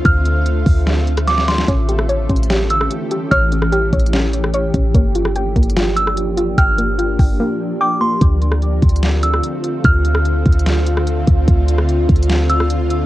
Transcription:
0.00 1.64 D3 medium
0.00 4.91 A3 medium
0.00 1.64 C4 medium
0.00 1.64 F4 medium
0.05 0.64 D2 loud
0.05 0.83 F6 loud
0.05 kick loud
0.05 closed hi-hat medium
0.25 closed hi-hat medium
0.46 closed hi-hat medium
0.66 1.64 D2 loud
0.66 kick loud
0.66 open hi-hat medium
0.87 snare loud
0.87 closed hi-hat medium
1.07 closed hi-hat medium
1.17 cross-stick loud
1.17 closed hi-hat medium
1.27 1.47 D6 medium
1.27 snare medium
1.27 closed hi-hat medium
1.38 snare medium
1.48 1.67 C6 medium
1.48 snare loud
1.48 closed hi-hat medium
1.58 snare loud
1.68 2.27 A1 loud
1.68 4.91 E3 medium
1.68 2.28 C#4 loud
1.68 4.91 C#4 medium
1.68 8.17 G4 medium
1.68 kick loud
1.68 closed hi-hat medium
1.89 2.49 G4 medium
1.89 closed hi-hat medium
1.99 cross-stick loud
2.09 3.30 C#5 medium
2.09 closed hi-hat medium
2.29 2.88 A1 loud
2.29 3.51 C#4 medium
2.29 kick loud
2.29 closed hi-hat medium
2.36 closed hi-hat medium
2.43 closed hi-hat medium
2.50 3.10 G4 loud
2.50 snare loud
2.50 closed hi-hat medium
2.70 2.90 E6 medium
2.70 closed hi-hat medium
2.81 cross-stick medium
2.91 closed hi-hat medium
3.11 3.71 G4 medium
3.11 closed hi-hat medium
3.31 3.90 A1 loud
3.31 3.92 C#5 loud
3.31 4.09 F6 loud
3.31 kick loud
3.31 closed hi-hat medium
3.52 4.12 C#4 medium
3.52 closed hi-hat medium
3.62 cross-stick loud
3.72 4.95 G4 loud
3.72 closed hi-hat medium
3.93 4.71 A1 loud
3.93 4.53 C#5 medium
3.93 kick loud
3.93 closed hi-hat medium
3.99 closed hi-hat medium
4.06 closed hi-hat medium
4.13 4.73 C#4 loud
4.13 snare loud
4.13 closed hi-hat medium
4.33 closed hi-hat medium
4.44 cross-stick loud
4.54 4.95 C#5 loud
4.54 closed hi-hat medium
4.74 4.94 A1 loud
4.74 4.95 C#4 medium
4.74 kick loud
4.74 closed hi-hat medium
4.95 5.54 G1 loud
4.95 8.18 F3 medium
4.95 8.18 A#3 medium
4.95 5.55 A#3 medium
4.95 8.18 D4 medium
4.95 kick loud
4.95 closed hi-hat medium
5.15 5.75 F4 medium
5.15 closed hi-hat medium
5.25 cross-stick loud
5.36 6.57 G5 medium
5.36 closed hi-hat medium
5.56 6.54 G1 loud
5.56 6.77 A#3 medium
5.56 kick loud
5.56 closed hi-hat medium
5.63 closed hi-hat medium
5.70 closed hi-hat medium
5.77 6.36 F4 medium
5.77 snare loud
5.77 closed hi-hat medium
5.97 6.16 E6 medium
5.97 closed hi-hat medium
6.07 cross-stick medium
6.17 closed hi-hat medium
6.37 6.97 F4 medium
6.37 closed hi-hat medium
6.58 7.17 G1 loud
6.58 7.18 G5 loud
6.58 7.36 F6 loud
6.58 kick loud
6.58 closed hi-hat medium
6.78 7.39 A#3 medium
6.78 closed hi-hat medium
6.99 8.21 F4 medium
6.99 closed hi-hat medium
7.19 7.39 G1 loud
7.19 7.79 G5 medium
7.19 kick loud
7.19 open hi-hat medium
7.40 8.00 A#3 loud
7.81 8.21 G5 loud
7.81 8.00 D6 medium
8.01 8.21 A#3 medium
8.01 8.20 C6 medium
8.21 8.80 D2 loud
8.21 13.05 D3 medium
8.21 13.05 A3 medium
8.21 13.05 C4 medium
8.21 13.05 F4 medium
8.21 kick loud
8.21 closed hi-hat medium
8.42 closed hi-hat medium
8.52 cross-stick loud
8.62 closed hi-hat medium
8.82 9.41 D2 loud
8.82 kick loud
8.82 closed hi-hat soft
8.89 closed hi-hat medium
8.96 closed hi-hat medium
9.03 snare loud
9.03 closed hi-hat medium
9.23 9.43 E6 medium
9.23 closed hi-hat medium
9.34 cross-stick medium
9.44 closed hi-hat medium
9.64 closed hi-hat medium
9.84 10.43 D2 loud
9.84 10.62 F6 loud
9.84 kick loud
9.84 closed hi-hat medium
10.05 closed hi-hat medium
10.15 cross-stick loud
10.25 closed hi-hat medium
10.46 11.24 D2 loud
10.46 kick loud
10.46 closed hi-hat medium
10.52 closed hi-hat medium
10.59 closed hi-hat medium
10.66 snare loud
10.66 closed hi-hat medium
10.86 closed hi-hat medium
10.97 cross-stick loud
11.07 closed hi-hat medium
11.27 11.47 D2 loud
11.27 kick loud
11.27 closed hi-hat medium
11.48 12.07 D2 loud
11.48 kick loud
11.48 closed hi-hat medium
11.68 closed hi-hat medium
11.78 cross-stick loud
11.89 closed hi-hat medium
12.09 13.05 D2 loud
12.09 kick medium
12.09 closed hi-hat soft
12.16 closed hi-hat medium
12.23 closed hi-hat medium
12.30 snare loud
12.30 closed hi-hat medium
12.50 12.69 E6 medium
12.50 closed hi-hat medium
12.60 cross-stick medium
12.70 closed hi-hat medium
12.90 closed hi-hat medium

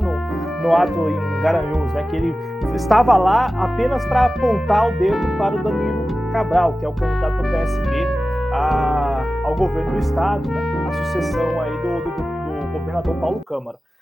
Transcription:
0.00 0.83 D#2 medium
0.00 0.47 F4 medium
0.29 0.42 F3 medium
0.29 0.42 D4 medium
0.29 0.42 D#4 medium
0.29 0.43 G4 medium
0.46 0.91 D5 medium
0.73 0.85 F3 medium
0.73 0.86 D4 medium
0.73 0.86 D#4 medium
0.73 0.86 A#4 medium
0.87 1.56 G2 medium
0.87 1.20 C5 medium
1.18 1.55 A#4 medium
1.53 1.65 F#4 medium
1.60 2.09 G4 medium
1.60 muted upright bass stroke soft
1.74 2.15 D#2 medium
2.08 2.16 G#4 medium
2.16 2.59 A#2 medium
2.16 2.23 G#4 medium
2.22 2.66 A#4 medium
2.61 3.44 A#1 medium
2.61 2.88 E3 medium
2.61 2.89 C#4 medium
2.61 2.89 D#4 medium
2.61 2.89 G4 medium
2.61 3.36 G4 medium
3.05 3.32 E3 medium
3.05 3.32 C#4 medium
3.05 3.32 D#4 medium
3.05 3.32 A#4 medium
3.48 4.02 G#1 medium
3.48 3.96 F4 medium
3.95 4.37 D5 medium
4.07 4.20 C2 medium
4.21 4.35 D#2 medium
4.36 5.05 D#2 medium
4.36 4.64 C5 medium
4.67 5.07 A#4 medium
5.08 5.22 D#2 medium
5.08 5.64 E3 medium
5.08 5.64 C4 medium
5.08 5.64 D4 medium
5.08 5.64 F#4 medium
5.08 5.51 A4 medium
5.22 6.05 D2 medium
5.55 5.61 F#4 medium
5.66 6.33 E3 medium
5.66 6.34 C4 medium
5.66 6.34 D4 soft
5.66 6.34 F#4 medium
5.66 6.10 B4 medium
6.08 6.50 A1 medium
6.08 6.15 G#4 medium
6.13 6.84 A4 medium
6.53 6.94 A1 medium
6.97 7.80 G1 medium
6.97 7.39 F#4 medium
7.39 8.07 D3 soft
7.39 8.07 G3 soft
7.39 8.08 B3 soft
7.39 8.08 F#4 medium
7.39 7.82 D5 medium
7.84 8.67 B1 medium
7.84 8.18 C#5 medium
8.16 8.61 B4 medium
8.59 9.01 G4 medium
8.70 9.54 A#1 medium
8.70 8.97 D3 medium
8.70 8.97 A#3 medium
8.70 8.97 C4 medium
8.70 8.97 G#4 medium
9.04 9.15 G#4 medium
9.16 9.61 A#4 medium
9.57 9.98 F1 medium
9.57 10.31 G#4 medium
9.87 10.42 D3 medium
9.87 10.42 A#3 medium
9.87 10.42 C4 medium
9.87 10.42 G#4 medium
10.01 10.41 D2 medium
10.44 11.27 D#2 medium
10.44 10.90 A#4 medium
10.73 10.86 F3 medium
10.73 10.86 D4 medium
10.73 10.87 D#4 medium
10.73 10.87 G4 medium
10.89 11.32 D5 medium
11.17 11.30 F3 medium
11.17 11.30 D4 medium
11.17 11.30 D#4 medium
11.17 11.31 G4 medium
11.31 12.00 A#1 medium
11.31 11.64 C5 medium
11.63 12.08 A#4 medium
12.04 12.21 G4 medium
12.04 muted upright bass stroke soft
12.18 12.58 D#2 medium
12.18 12.51 F4 medium
12.50 12.92 G4 medium
12.61 13.01 E2 medium
13.05 13.43 D#2 medium
13.05 13.31 F3 medium
13.05 13.31 C4 medium
13.05 13.31 C#4 medium
13.05 13.32 G4 medium

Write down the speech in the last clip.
no, no ato em Garanhuns, né? Que ele estava lá apenas para apontar o dedo para o Danilo Cabral, que é o candidato do PSB a, ao governo do estado, né? A sucessão aí do, do, do governador Paulo Câmara.